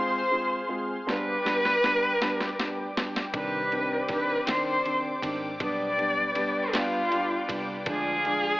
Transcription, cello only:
Already playing: C5
1.07 B4
3.35 B4
4.10 B4
4.49 C5
5.63 D5
6.75 F4
7.90 G#4

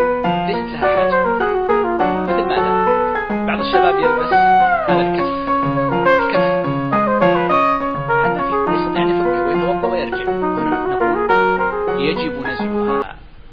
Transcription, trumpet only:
Already playing: B4
0.84 D5
0.98 C#5
1.12 C5
1.25 A#4
1.41 G#4
1.55 F#4
1.69 G#4
1.84 F4
1.98 D4
2.15 D#4
2.28 F4
2.43 F#4
2.56 A4
3.73 F#4
3.89 G4
4.03 A#4
4.18 D#5
4.32 F#5
5.76 C#5
5.89 A#4
6.06 C5
6.19 A#4
6.34 C#5
6.92 D#5
7.07 C5
7.21 C#5
7.36 B4
7.49 D#5
8.09 A#4
8.52 G#4
8.67 D#4
8.97 F4
10.42 D#4
10.86 F#4
11.00 F4
11.15 G#4
11.29 A#4
11.59 A#4
11.72 G#4
12.74 G#4

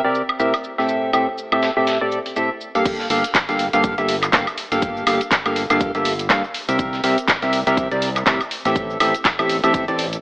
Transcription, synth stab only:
0.04 C3 C4 G4 A#4 D5
0.40 A2 C4 G4 A#4 E5
0.78 A2 C4 G4 A4 E5
1.13 A2 C4 G4 A4 E5
1.52 A2 C4 G4 A4 E5
1.77 A2 C4 G4 A4 E5
2.01 A2 C4 G4 A4 D5
2.36 A2 C4 G4 A4 E5
2.75 G2 A#3 G4 A4 F5
3.10 G2 A#3 G4 A4 F5
3.49 G2 A#3 G4 A4 F5
3.73 G2 A#3 G4 A4 F5
3.98 G2 A#3 G4 A4 E5
4.33 G2 A#3 G4 A4 F5
4.72 G2 A#3 G4 A4 F5
5.07 G2 A#3 G4 A4 F5
5.46 G2 A#3 G4 A4 F5
5.70 G2 A#3 G4 A4 F5
5.95 G2 A#3 G4 A4 E5
6.30 G2 A#3 G4 A4 F5
6.69 C3 C4 G4 A#4 E5
7.04 C3 C4 G4 A#4 E5
7.42 C3 C4 G4 A#4 E5
7.67 C3 C4 G4 A#4 E5
7.92 C3 C4 G4 A#4 D5
8.27 A2 C4 G4 A#4 E5
8.65 A2 C4 G4 A4 E5
9.00 A2 C4 G4 A4 E5
9.39 A2 C4 G4 A4 E5
9.64 A2 C4 G4 A4 E5
9.88 A2 C4 G4 A4 D5

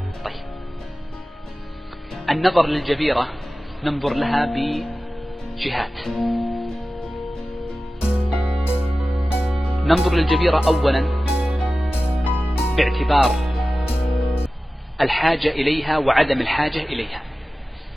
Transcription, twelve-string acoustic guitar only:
Already playing: A#3 C#4 F#4 G#4
0.14 C#3 F3 G#3 C#4 D#4 G#4
0.79 G#3 C#4 D#4 G#4
1.12 G#3 C#4 D#4 G#4
1.46 G#3 C#4 D#4 G#4
2.11 C#3 F3 G#3 C#4 D#4 G#4
2.76 G#3 C#4 D#4 G#4
3.41 G#3 C#4 D#4 G#4
4.06 A#2 F3 A#3 C#4 F4 A#4
4.73 A#3 C#4 F4 A#4
5.39 A#3 C#4 F4 A#4
6.04 A#2 F3 A#3 C#4 F4 A#4
6.69 A#3 C#4 F4 A#4
7.02 A#3 C#4 F4 A#4
7.35 A#3 C#4 F4 A#4
7.68 A#3 C#4 F4 A#4
8.01 C#3 G#3 B3 F#4 G#4
8.66 G#3 B3 F#4 G#4
9.32 G#3 B3 F#4 G#4
9.64 B3 F#4 G#4
9.96 C#3 G#3 B3 F#4 G#4
10.61 G#3 B3 F#4 G#4
10.94 B3 F#4 G#4
11.26 G#3 B3 F#4 G#4
11.60 B3 F#4 G#4
11.92 B2 D#3 F#3 B3 D#4
12.57 F#3 B3 D#4 A#4
13.22 F#3 B3 D#4 A#4
13.55 F#3 B3 D#4 A#4
13.87 B2 D#3 F#3 B3 D#4 A#4

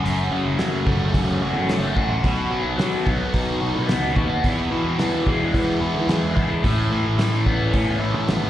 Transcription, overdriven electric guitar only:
0.04 F#2
0.31 C#3
0.58 F#3
0.86 A3
1.15 C#4
1.42 F#4
1.69 A3
1.96 F#4
2.23 B2
2.51 F#3
2.78 F#3
3.06 B3
3.34 D#4
3.60 F#4
3.88 B3
4.16 F#4
4.44 E2
4.71 B2
5.00 E3
5.27 G#3
5.54 B3
5.81 E4
6.08 G#3
6.36 E4
6.64 A2
6.92 E3
7.18 E3
7.46 B3
7.73 C#4
7.99 E4
8.27 B3

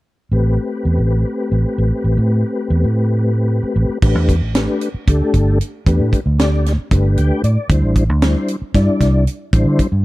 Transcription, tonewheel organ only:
0.32 A3 C4 G4 B4
4.02 A3 D4 G4 B4
4.56 A3 D4 G4 B4
5.08 A3 D4 G4 A4
5.87 A3 D4 G4 B4
6.39 A3 D4 G4 D5
6.92 A3 D4 G4 B4
7.18 G5
7.44 D5
7.70 G3 D4 E4 C5
8.22 G3 D4 E4 C5
8.74 G3 D4 E4 D5
9.54 G3 D4 E4 C5

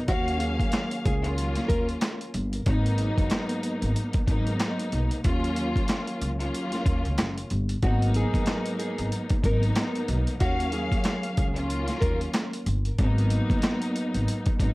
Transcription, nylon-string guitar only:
0.08 F#4
0.40 G#4
1.05 G#4
1.68 A#4
7.83 F#4
8.16 G#4
8.79 G#4
9.45 A#4
10.40 F#4
10.73 G#4
11.37 G#4
12.00 A#4

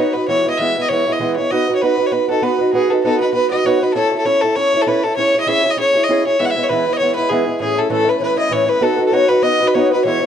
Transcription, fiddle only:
Already playing: C#5
0.14 B4
0.28 C#5
0.50 D#5
0.58 E5
0.80 D#5 E5
0.89 C#5
1.12 D#5
1.36 C#5
1.50 D#5
1.75 C#5
1.82 B4
2.06 C#5
2.12 B4
2.30 A4
2.43 B4
2.73 G#4
2.90 A4
3.04 A4
3.20 B4
3.33 B4
3.51 D#5
3.66 C#5
3.82 B4
3.94 A4
4.19 A4
4.26 C#5
4.41 A4
4.56 C#5
4.82 A4
4.87 B4
5.04 A4
5.16 C#5
5.40 D#5
5.48 E5
5.70 D#5
5.79 C#5
6.03 D#5
6.27 C#5
6.39 E5
6.45 F#5
6.50 E5
6.63 C#5
6.69 B4
6.93 D#5
6.98 C#5
7.15 B4
7.29 G#4
7.61 G#4
7.78 A4
7.92 A4
8.09 B4
8.22 B4
8.39 D#5
8.53 C#5
8.69 B4
8.83 A4
9.07 A4
9.13 C#5
9.28 B4
9.43 D#5
9.67 B4
9.74 C#5
9.93 B4
10.04 C#5

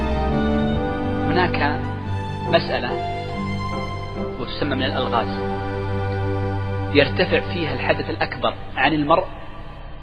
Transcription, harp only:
Already playing: C3 A3 D#4 G4 A4
0.13 D3
0.18 A3
0.22 D4
0.26 A4
0.56 G2
0.60 B3
0.65 D4
0.69 G4
2.05 G2
2.26 D3
2.47 F4
2.69 G4
2.90 F5
3.11 B4
3.32 G2
3.53 G3
3.75 E4
3.96 G4
4.17 E5
4.39 C5
4.60 G2
4.67 G3
4.74 B3
4.81 D4
4.88 G4
4.95 D5

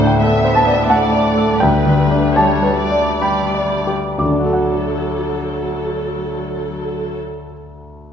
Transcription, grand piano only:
Already playing: D2 A2 F#5
0.00 D4
0.07 G5
0.23 A4
0.44 C5
0.55 A5
0.67 D5
0.89 F#5 A5
1.12 D5
1.38 A4
1.60 D2 G5
1.86 D3
2.11 D4
2.36 G4 A5
2.63 B4
2.91 D5
3.22 G5 B5
3.55 D5
3.87 G4
4.18 D2 D6
4.25 D3
4.32 D4
4.39 F#4
4.46 A4
4.53 F#5

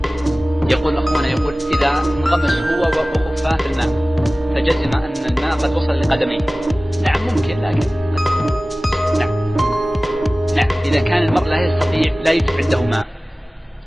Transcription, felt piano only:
Already playing: D4 D#4 A#4
0.23 D4 D#4 A#4
0.66 D4
0.70 D#4 A#4
1.33 D4 D#4
1.41 A#4
2.02 D4 D#4
2.06 A#4
2.44 D4 D#4
2.52 A#4
3.11 D4 D#4
3.19 A#4
3.80 D4 D#4
3.84 A#4
4.22 D4
4.26 D#4
4.30 A#4
4.89 D4 D#4
4.97 A#4
5.58 D4 D#4 A#4
6.00 D4
6.04 D#4 A#4
6.66 D#4
6.71 G4
6.75 G#4
7.35 D#4 G4 G#4
7.78 D#4
7.82 G4
7.86 G#4
8.44 D#4
8.48 G4
8.52 G#4
9.13 D#4 G4 G#4
9.55 D#4
9.59 G4
9.63 G#4
10.22 D#4 G4
10.30 G#4
10.90 D#4 G4 G#4
11.33 D#4
11.37 G4
11.41 G#4
12.00 D#4 G4
12.08 G#4
12.68 D#4 G4
12.72 G#4

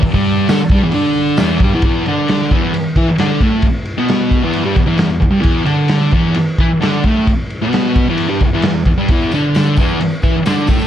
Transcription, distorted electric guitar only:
0.03 muted distorted electric guitar stroke
0.14 G2 G3
0.48 D3 D4
0.71 G2 G3
0.83 E2 E3
0.93 D3 D4
1.38 E2 E3
1.62 G2 G3
1.74 E2 E3
1.84 E2 E3
2.06 D3 D4
2.52 E2 E3
2.74 muted distorted electric guitar stroke
2.96 E3 E4
3.08 muted distorted electric guitar stroke
3.19 D3 D4
3.42 A2 A3
3.64 muted distorted electric guitar stroke
3.98 B2 B3
4.42 E2 E3
4.65 G2 G3
4.76 E2
4.86 E2 E3
4.98 E2
5.20 E2
5.31 G2 G3
5.41 E2 E3
5.64 D3 D4
6.12 E2 E3
6.36 muted distorted electric guitar stroke
6.60 E3 E4
6.70 muted distorted electric guitar stroke
6.81 D3 D4
7.05 A2 A3
7.28 muted distorted electric guitar stroke
7.62 B2 B3
8.08 E2 E3
8.28 G2 G3
8.43 E2
8.53 E2 E3
8.65 E2
8.87 E2
8.98 G2 G3
9.10 E2 E3
9.33 D3 D4
9.77 E2 E3
10.01 muted distorted electric guitar stroke
10.23 E3 E4
10.36 muted distorted electric guitar stroke
10.46 D3 D4
10.68 A2 A3

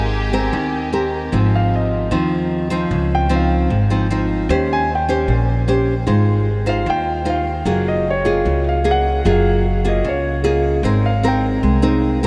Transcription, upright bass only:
Already playing: G#1
0.53 D#2
1.33 G#1
2.12 D#2
2.91 C#2
3.70 G#1
4.49 D#2
5.28 A#1
6.07 G#1
6.86 D#2
7.66 F#1
8.45 C#2
9.25 F#1
10.04 C#2
10.83 G#1
11.63 C2

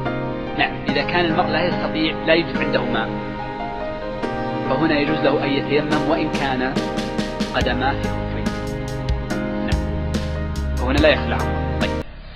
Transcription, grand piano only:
Already playing: A#3 C4 D#4 G4 A#4
0.05 A#3 C4 D#4 F4 F5
0.47 G5
0.88 G#2 D#3 G#3 C4 D#4 G#4
1.29 G#3 C4 D#4 G4
1.71 G#3 C4 D#4 G#4
2.55 G#3 C4 D#4 A#4
3.39 G#5
3.59 F5
3.80 D#5
4.01 C5
4.22 A#2 A#3 C4 D#4 G4
4.65 A#3 C4 D#4 G4
5.07 A#3 C4 D#4 G4
5.90 A#3 C4 D#4 G4
6.75 A#3 C4 D#4 G4 A#5
7.19 D#5
7.61 G#2 D#3 G#3 C4 D#4 G#4
8.03 G#3 C4 D#4 G#4
8.46 G#3 C4 D#4 G#4
9.30 G#3 C4 D#4 F4
10.14 C5
10.35 D#5
10.78 C5
10.98 A#2 A#3 C4 D#4 G4
11.39 A#3 C4 D#4 G4
11.80 A#3 C4 D#4 A#4

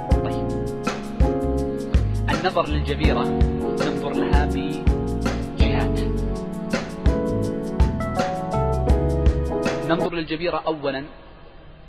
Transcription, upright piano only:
Already playing: B3 D#4 E4 F#4 A#4 D#5 E5 F#5 G#5
0.09 C4 C#4 F4 G#4
1.21 C4 C#4 F4 G#4
3.03 A#3 C#4 F4 F#4
3.60 A#3 C#4 F4 G#4
4.14 A#3 C#4 F4 F#4
4.85 A#3 C#4 F4 G#4
5.60 A3 C#4 E4 G#4
7.05 G#3 C#4 E4 B4
7.11 A3
7.80 A5
8.16 F#5
8.52 E5
8.87 B3 D#4 E4 G#4
9.48 B3 D#4 E4 G#4
9.98 B3 D#4 E4 G#4

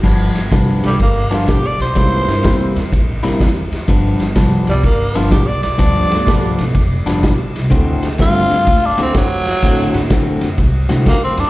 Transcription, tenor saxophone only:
0.86 G3
1.02 A#3
1.34 F4
1.49 G4
1.67 D5
1.82 C5
4.70 G3
4.85 A#3
5.17 F4
5.32 G4
5.47 D5
5.63 D5
8.21 F4
8.86 D4
9.02 C4
9.17 F#3
11.08 A#3
11.24 C4
11.40 D4

